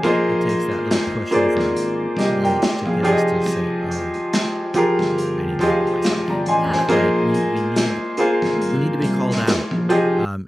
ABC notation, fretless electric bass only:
X:1
M:4/4
L:1/16
Q:"Swing 16ths" 1/4=70
K:Bbmix
V:1 name="Fretless electric bass" clef=bass
B,,,3 z4 A,,,3 C,,2 z B,,, F,,,2- | F,,,3 z4 G,,,3 F,,,2 z G,,, =A,,,2 | B,,,3 z4 A,,,3 C,,2 z B,,, F,,,2 |]